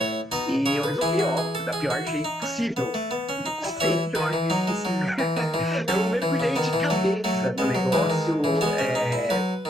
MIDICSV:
0, 0, Header, 1, 2, 480
1, 0, Start_track
1, 0, Key_signature, 4, "major"
1, 0, Tempo, 696864
1, 702, Time_signature, 4, 2, 24, 8
1, 3105, Tempo, 685714
1, 6733, End_track
2, 0, Start_track
2, 0, Title_t, "Harpsichord"
2, 0, Program_c, 0, 6
2, 0, Note_on_c, 0, 45, 72
2, 0, Note_on_c, 0, 64, 72
2, 0, Note_on_c, 0, 73, 81
2, 128, Note_off_c, 0, 45, 0
2, 129, Note_off_c, 0, 73, 0
2, 205, Note_off_c, 0, 64, 0
2, 217, Note_on_c, 0, 63, 68
2, 218, Note_on_c, 0, 47, 68
2, 219, Note_on_c, 0, 75, 83
2, 368, Note_off_c, 0, 47, 0
2, 368, Note_off_c, 0, 75, 0
2, 453, Note_on_c, 0, 49, 67
2, 453, Note_on_c, 0, 73, 82
2, 573, Note_off_c, 0, 73, 0
2, 575, Note_on_c, 0, 71, 72
2, 605, Note_off_c, 0, 49, 0
2, 685, Note_off_c, 0, 63, 0
2, 695, Note_off_c, 0, 71, 0
2, 699, Note_on_c, 0, 52, 68
2, 699, Note_on_c, 0, 64, 70
2, 700, Note_on_c, 0, 68, 66
2, 817, Note_off_c, 0, 64, 0
2, 820, Note_on_c, 0, 66, 64
2, 935, Note_off_c, 0, 68, 0
2, 938, Note_off_c, 0, 66, 0
2, 944, Note_on_c, 0, 68, 65
2, 1060, Note_off_c, 0, 68, 0
2, 1066, Note_on_c, 0, 69, 59
2, 1182, Note_off_c, 0, 69, 0
2, 1189, Note_on_c, 0, 68, 68
2, 1303, Note_off_c, 0, 68, 0
2, 1311, Note_on_c, 0, 66, 65
2, 1424, Note_on_c, 0, 64, 63
2, 1425, Note_off_c, 0, 66, 0
2, 1542, Note_off_c, 0, 64, 0
2, 1546, Note_on_c, 0, 63, 66
2, 1663, Note_off_c, 0, 63, 0
2, 1667, Note_on_c, 0, 61, 62
2, 1815, Note_off_c, 0, 61, 0
2, 1905, Note_on_c, 0, 59, 68
2, 2022, Note_off_c, 0, 59, 0
2, 2026, Note_on_c, 0, 57, 66
2, 2141, Note_on_c, 0, 59, 68
2, 2142, Note_off_c, 0, 57, 0
2, 2260, Note_off_c, 0, 59, 0
2, 2264, Note_on_c, 0, 61, 66
2, 2357, Note_off_c, 0, 52, 0
2, 2381, Note_on_c, 0, 63, 70
2, 2382, Note_off_c, 0, 61, 0
2, 2500, Note_off_c, 0, 63, 0
2, 2510, Note_on_c, 0, 64, 65
2, 2614, Note_off_c, 0, 64, 0
2, 2619, Note_on_c, 0, 73, 76
2, 2621, Note_on_c, 0, 52, 92
2, 2622, Note_on_c, 0, 64, 69
2, 2769, Note_off_c, 0, 73, 0
2, 2771, Note_off_c, 0, 52, 0
2, 2859, Note_on_c, 0, 51, 83
2, 2859, Note_on_c, 0, 71, 65
2, 2977, Note_off_c, 0, 51, 0
2, 2982, Note_on_c, 0, 52, 78
2, 3087, Note_off_c, 0, 64, 0
2, 3098, Note_off_c, 0, 52, 0
2, 3099, Note_on_c, 0, 63, 68
2, 3100, Note_on_c, 0, 54, 84
2, 3218, Note_off_c, 0, 54, 0
2, 3222, Note_on_c, 0, 56, 83
2, 3340, Note_off_c, 0, 56, 0
2, 3343, Note_on_c, 0, 54, 80
2, 3493, Note_off_c, 0, 54, 0
2, 3580, Note_on_c, 0, 52, 93
2, 3700, Note_off_c, 0, 52, 0
2, 3706, Note_on_c, 0, 51, 84
2, 3823, Note_off_c, 0, 51, 0
2, 3826, Note_on_c, 0, 52, 101
2, 3975, Note_off_c, 0, 52, 0
2, 4036, Note_off_c, 0, 71, 0
2, 4037, Note_off_c, 0, 63, 0
2, 4066, Note_on_c, 0, 54, 98
2, 4067, Note_on_c, 0, 69, 77
2, 4068, Note_on_c, 0, 61, 78
2, 4214, Note_off_c, 0, 54, 0
2, 4302, Note_on_c, 0, 52, 105
2, 4420, Note_off_c, 0, 52, 0
2, 4427, Note_on_c, 0, 49, 89
2, 4530, Note_off_c, 0, 61, 0
2, 4539, Note_on_c, 0, 59, 82
2, 4541, Note_off_c, 0, 49, 0
2, 4544, Note_on_c, 0, 51, 104
2, 4659, Note_off_c, 0, 51, 0
2, 4660, Note_on_c, 0, 52, 92
2, 4687, Note_off_c, 0, 59, 0
2, 4776, Note_off_c, 0, 52, 0
2, 4781, Note_on_c, 0, 57, 78
2, 4782, Note_on_c, 0, 54, 90
2, 4928, Note_off_c, 0, 57, 0
2, 4929, Note_off_c, 0, 54, 0
2, 5018, Note_on_c, 0, 54, 75
2, 5021, Note_on_c, 0, 57, 95
2, 5166, Note_off_c, 0, 54, 0
2, 5168, Note_off_c, 0, 57, 0
2, 5254, Note_on_c, 0, 59, 68
2, 5256, Note_on_c, 0, 56, 97
2, 5372, Note_on_c, 0, 54, 82
2, 5373, Note_off_c, 0, 56, 0
2, 5404, Note_off_c, 0, 59, 0
2, 5468, Note_off_c, 0, 69, 0
2, 5491, Note_off_c, 0, 54, 0
2, 5496, Note_on_c, 0, 52, 98
2, 5496, Note_on_c, 0, 71, 83
2, 5497, Note_on_c, 0, 56, 74
2, 5612, Note_off_c, 0, 52, 0
2, 5617, Note_on_c, 0, 51, 91
2, 5766, Note_off_c, 0, 51, 0
2, 5857, Note_on_c, 0, 52, 92
2, 5963, Note_off_c, 0, 56, 0
2, 5963, Note_off_c, 0, 71, 0
2, 5974, Note_off_c, 0, 52, 0
2, 5977, Note_on_c, 0, 56, 85
2, 5977, Note_on_c, 0, 59, 71
2, 5977, Note_on_c, 0, 68, 65
2, 6094, Note_off_c, 0, 59, 0
2, 6099, Note_on_c, 0, 61, 74
2, 6216, Note_off_c, 0, 61, 0
2, 6216, Note_on_c, 0, 63, 73
2, 6335, Note_off_c, 0, 63, 0
2, 6335, Note_on_c, 0, 64, 63
2, 6447, Note_off_c, 0, 56, 0
2, 6447, Note_off_c, 0, 68, 0
2, 6455, Note_off_c, 0, 64, 0
2, 6461, Note_on_c, 0, 71, 66
2, 6462, Note_on_c, 0, 54, 78
2, 6612, Note_off_c, 0, 54, 0
2, 6707, Note_on_c, 0, 51, 70
2, 6733, Note_off_c, 0, 51, 0
2, 6733, Note_off_c, 0, 71, 0
2, 6733, End_track
0, 0, End_of_file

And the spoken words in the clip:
E eu resolvi, óbvio, da pior jeito possível. E qual foi o pior jeito possível? eu mergulhei de cabeça no negócio, é,